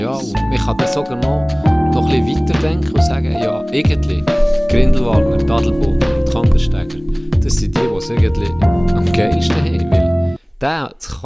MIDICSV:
0, 0, Header, 1, 5, 480
1, 0, Start_track
1, 0, Tempo, 869565
1, 915, Time_signature, 4, 2, 24, 8
1, 5721, End_track
2, 0, Start_track
2, 0, Title_t, "Upright piano"
2, 0, Program_c, 0, 0
2, 438, Note_on_c, 0, 73, 84
2, 919, Note_on_c, 0, 79, 105
2, 930, Note_off_c, 0, 73, 0
2, 1375, Note_off_c, 0, 79, 0
2, 1646, Note_on_c, 0, 77, 90
2, 1691, Note_off_c, 0, 77, 0
2, 1847, Note_on_c, 0, 77, 71
2, 1877, Note_off_c, 0, 77, 0
2, 1883, Note_on_c, 0, 75, 84
2, 2357, Note_on_c, 0, 74, 104
2, 2373, Note_off_c, 0, 75, 0
2, 2814, Note_off_c, 0, 74, 0
2, 2837, Note_on_c, 0, 73, 92
2, 3293, Note_off_c, 0, 73, 0
2, 3321, Note_on_c, 0, 72, 75
2, 3776, Note_off_c, 0, 72, 0
2, 4283, Note_on_c, 0, 70, 100
2, 4763, Note_on_c, 0, 77, 99
2, 4773, Note_off_c, 0, 70, 0
2, 5457, Note_off_c, 0, 77, 0
2, 5476, Note_on_c, 0, 76, 109
2, 5721, Note_off_c, 0, 76, 0
2, 5721, End_track
3, 0, Start_track
3, 0, Title_t, "Tine electric piano"
3, 0, Program_c, 1, 4
3, 0, Control_c, 1, 64, 127
3, 0, Note_on_c, 1, 54, 67
3, 0, Note_on_c, 1, 55, 54
3, 0, Note_on_c, 1, 57, 57
3, 0, Note_on_c, 1, 61, 64
3, 0, Note_on_c, 1, 62, 73
3, 0, Note_on_c, 1, 64, 70
3, 192, Note_on_c, 1, 81, 73
3, 416, Note_off_c, 1, 81, 0
3, 436, Note_on_c, 1, 78, 64
3, 659, Note_off_c, 1, 78, 0
3, 682, Note_on_c, 1, 76, 63
3, 880, Note_off_c, 1, 62, 0
3, 884, Note_off_c, 1, 54, 0
3, 889, Note_off_c, 1, 57, 0
3, 895, Note_off_c, 1, 61, 0
3, 899, Note_off_c, 1, 64, 0
3, 902, Note_off_c, 1, 76, 0
3, 905, Note_on_c, 1, 63, 65
3, 916, Note_off_c, 1, 55, 0
3, 916, Note_on_c, 1, 55, 52
3, 922, Control_c, 1, 64, 0
3, 927, Note_on_c, 1, 58, 57
3, 944, Note_on_c, 1, 65, 70
3, 1004, Control_c, 1, 64, 127
3, 2568, Note_off_c, 1, 63, 0
3, 2573, Note_off_c, 1, 55, 0
3, 2579, Note_off_c, 1, 58, 0
3, 2587, Note_off_c, 1, 65, 0
3, 2594, Note_on_c, 1, 51, 44
3, 2598, Note_on_c, 1, 55, 41
3, 2603, Note_on_c, 1, 58, 41
3, 2608, Note_on_c, 1, 62, 44
3, 2614, Note_on_c, 1, 67, 52
3, 2821, Note_off_c, 1, 51, 0
3, 2828, Note_on_c, 1, 51, 59
3, 2837, Note_off_c, 1, 55, 0
3, 2838, Note_on_c, 1, 56, 51
3, 2839, Note_off_c, 1, 58, 0
3, 2841, Note_off_c, 1, 62, 0
3, 2843, Control_c, 1, 64, 0
3, 2844, Note_off_c, 1, 67, 0
3, 2847, Note_on_c, 1, 63, 54
3, 2857, Note_on_c, 1, 61, 56
3, 2867, Note_on_c, 1, 64, 59
3, 2892, Note_off_c, 1, 64, 0
3, 2904, Note_on_c, 1, 65, 66
3, 2926, Control_c, 1, 64, 127
3, 4729, Note_off_c, 1, 51, 0
3, 4734, Note_off_c, 1, 56, 0
3, 4739, Note_off_c, 1, 63, 0
3, 4744, Note_off_c, 1, 61, 0
3, 4744, Note_on_c, 1, 48, 58
3, 4753, Note_on_c, 1, 55, 55
3, 4762, Note_on_c, 1, 57, 54
3, 4763, Control_c, 1, 64, 0
3, 4767, Note_off_c, 1, 65, 0
3, 4774, Note_on_c, 1, 60, 60
3, 4783, Note_on_c, 1, 65, 72
3, 4848, Control_c, 1, 64, 127
3, 5721, Note_off_c, 1, 48, 0
3, 5721, Note_off_c, 1, 55, 0
3, 5721, Note_off_c, 1, 57, 0
3, 5721, Note_off_c, 1, 60, 0
3, 5721, Note_off_c, 1, 65, 0
3, 5721, End_track
4, 0, Start_track
4, 0, Title_t, "Fingered electric bass"
4, 0, Program_c, 2, 33
4, 191, Note_on_c, 2, 33, 94
4, 393, Note_off_c, 2, 33, 0
4, 675, Note_on_c, 2, 38, 80
4, 875, Note_off_c, 2, 38, 0
4, 917, Note_on_c, 2, 39, 109
4, 1232, Note_off_c, 2, 39, 0
4, 1297, Note_on_c, 2, 38, 87
4, 1580, Note_off_c, 2, 38, 0
4, 1632, Note_on_c, 2, 39, 75
4, 1833, Note_off_c, 2, 39, 0
4, 2124, Note_on_c, 2, 38, 98
4, 2320, Note_off_c, 2, 38, 0
4, 2597, Note_on_c, 2, 39, 88
4, 2712, Note_off_c, 2, 39, 0
4, 2833, Note_on_c, 2, 37, 104
4, 3149, Note_off_c, 2, 37, 0
4, 3214, Note_on_c, 2, 36, 89
4, 3498, Note_off_c, 2, 36, 0
4, 3553, Note_on_c, 2, 34, 84
4, 3754, Note_off_c, 2, 34, 0
4, 4045, Note_on_c, 2, 32, 98
4, 4241, Note_off_c, 2, 32, 0
4, 4512, Note_on_c, 2, 28, 91
4, 4756, Note_on_c, 2, 41, 102
4, 4765, Note_off_c, 2, 28, 0
4, 5071, Note_off_c, 2, 41, 0
4, 5139, Note_on_c, 2, 40, 94
4, 5421, Note_off_c, 2, 40, 0
4, 5476, Note_on_c, 2, 41, 86
4, 5675, Note_off_c, 2, 41, 0
4, 5721, End_track
5, 0, Start_track
5, 0, Title_t, "Drums"
5, 105, Note_on_c, 9, 82, 36
5, 160, Note_off_c, 9, 82, 0
5, 203, Note_on_c, 9, 42, 67
5, 203, Note_on_c, 9, 82, 52
5, 258, Note_off_c, 9, 42, 0
5, 258, Note_off_c, 9, 82, 0
5, 336, Note_on_c, 9, 82, 39
5, 391, Note_off_c, 9, 82, 0
5, 437, Note_on_c, 9, 38, 113
5, 449, Note_on_c, 9, 82, 60
5, 493, Note_off_c, 9, 38, 0
5, 504, Note_off_c, 9, 82, 0
5, 580, Note_on_c, 9, 82, 41
5, 636, Note_off_c, 9, 82, 0
5, 676, Note_on_c, 9, 42, 68
5, 676, Note_on_c, 9, 82, 50
5, 732, Note_off_c, 9, 42, 0
5, 732, Note_off_c, 9, 82, 0
5, 823, Note_on_c, 9, 82, 53
5, 878, Note_off_c, 9, 82, 0
5, 915, Note_on_c, 9, 36, 122
5, 923, Note_on_c, 9, 82, 68
5, 971, Note_off_c, 9, 36, 0
5, 978, Note_off_c, 9, 82, 0
5, 1060, Note_on_c, 9, 82, 55
5, 1115, Note_off_c, 9, 82, 0
5, 1162, Note_on_c, 9, 42, 64
5, 1162, Note_on_c, 9, 82, 43
5, 1217, Note_off_c, 9, 42, 0
5, 1217, Note_off_c, 9, 82, 0
5, 1300, Note_on_c, 9, 82, 50
5, 1355, Note_off_c, 9, 82, 0
5, 1398, Note_on_c, 9, 82, 60
5, 1402, Note_on_c, 9, 38, 108
5, 1453, Note_off_c, 9, 82, 0
5, 1458, Note_off_c, 9, 38, 0
5, 1557, Note_on_c, 9, 82, 43
5, 1612, Note_off_c, 9, 82, 0
5, 1633, Note_on_c, 9, 36, 90
5, 1643, Note_on_c, 9, 42, 59
5, 1643, Note_on_c, 9, 82, 40
5, 1688, Note_off_c, 9, 36, 0
5, 1698, Note_off_c, 9, 42, 0
5, 1698, Note_off_c, 9, 82, 0
5, 1888, Note_on_c, 9, 82, 62
5, 1943, Note_off_c, 9, 82, 0
5, 2028, Note_on_c, 9, 82, 35
5, 2084, Note_off_c, 9, 82, 0
5, 2123, Note_on_c, 9, 42, 66
5, 2123, Note_on_c, 9, 82, 42
5, 2124, Note_on_c, 9, 36, 96
5, 2178, Note_off_c, 9, 42, 0
5, 2178, Note_off_c, 9, 82, 0
5, 2179, Note_off_c, 9, 36, 0
5, 2258, Note_on_c, 9, 82, 41
5, 2313, Note_off_c, 9, 82, 0
5, 2361, Note_on_c, 9, 38, 119
5, 2372, Note_on_c, 9, 82, 64
5, 2416, Note_off_c, 9, 38, 0
5, 2428, Note_off_c, 9, 82, 0
5, 2502, Note_on_c, 9, 82, 43
5, 2558, Note_off_c, 9, 82, 0
5, 2596, Note_on_c, 9, 42, 63
5, 2596, Note_on_c, 9, 82, 49
5, 2651, Note_off_c, 9, 42, 0
5, 2651, Note_off_c, 9, 82, 0
5, 2740, Note_on_c, 9, 82, 52
5, 2795, Note_off_c, 9, 82, 0
5, 2833, Note_on_c, 9, 36, 116
5, 2840, Note_on_c, 9, 82, 66
5, 2889, Note_off_c, 9, 36, 0
5, 2895, Note_off_c, 9, 82, 0
5, 2978, Note_on_c, 9, 82, 54
5, 3033, Note_off_c, 9, 82, 0
5, 3080, Note_on_c, 9, 42, 59
5, 3080, Note_on_c, 9, 82, 43
5, 3136, Note_off_c, 9, 42, 0
5, 3136, Note_off_c, 9, 82, 0
5, 3216, Note_on_c, 9, 82, 46
5, 3271, Note_off_c, 9, 82, 0
5, 3316, Note_on_c, 9, 82, 60
5, 3320, Note_on_c, 9, 38, 117
5, 3371, Note_off_c, 9, 82, 0
5, 3375, Note_off_c, 9, 38, 0
5, 3475, Note_on_c, 9, 82, 44
5, 3530, Note_off_c, 9, 82, 0
5, 3553, Note_on_c, 9, 36, 90
5, 3565, Note_on_c, 9, 42, 54
5, 3565, Note_on_c, 9, 82, 40
5, 3608, Note_off_c, 9, 36, 0
5, 3620, Note_off_c, 9, 42, 0
5, 3620, Note_off_c, 9, 82, 0
5, 3807, Note_on_c, 9, 82, 64
5, 3862, Note_off_c, 9, 82, 0
5, 3944, Note_on_c, 9, 82, 34
5, 4000, Note_off_c, 9, 82, 0
5, 4044, Note_on_c, 9, 36, 96
5, 4044, Note_on_c, 9, 42, 60
5, 4044, Note_on_c, 9, 82, 44
5, 4099, Note_off_c, 9, 36, 0
5, 4099, Note_off_c, 9, 42, 0
5, 4099, Note_off_c, 9, 82, 0
5, 4177, Note_on_c, 9, 82, 41
5, 4232, Note_off_c, 9, 82, 0
5, 4282, Note_on_c, 9, 38, 103
5, 4294, Note_on_c, 9, 82, 62
5, 4337, Note_off_c, 9, 38, 0
5, 4349, Note_off_c, 9, 82, 0
5, 4426, Note_on_c, 9, 82, 43
5, 4481, Note_off_c, 9, 82, 0
5, 4511, Note_on_c, 9, 36, 89
5, 4520, Note_on_c, 9, 42, 67
5, 4520, Note_on_c, 9, 82, 46
5, 4566, Note_off_c, 9, 36, 0
5, 4575, Note_off_c, 9, 42, 0
5, 4575, Note_off_c, 9, 82, 0
5, 4662, Note_on_c, 9, 82, 52
5, 4717, Note_off_c, 9, 82, 0
5, 4757, Note_on_c, 9, 36, 116
5, 4763, Note_on_c, 9, 82, 67
5, 4812, Note_off_c, 9, 36, 0
5, 4818, Note_off_c, 9, 82, 0
5, 4901, Note_on_c, 9, 82, 59
5, 4957, Note_off_c, 9, 82, 0
5, 5005, Note_on_c, 9, 42, 60
5, 5005, Note_on_c, 9, 82, 43
5, 5061, Note_off_c, 9, 42, 0
5, 5061, Note_off_c, 9, 82, 0
5, 5143, Note_on_c, 9, 82, 51
5, 5198, Note_off_c, 9, 82, 0
5, 5241, Note_on_c, 9, 82, 57
5, 5245, Note_on_c, 9, 38, 109
5, 5296, Note_off_c, 9, 82, 0
5, 5300, Note_off_c, 9, 38, 0
5, 5403, Note_on_c, 9, 82, 40
5, 5458, Note_off_c, 9, 82, 0
5, 5476, Note_on_c, 9, 36, 83
5, 5489, Note_on_c, 9, 42, 58
5, 5489, Note_on_c, 9, 82, 42
5, 5532, Note_off_c, 9, 36, 0
5, 5545, Note_off_c, 9, 42, 0
5, 5545, Note_off_c, 9, 82, 0
5, 5721, End_track
0, 0, End_of_file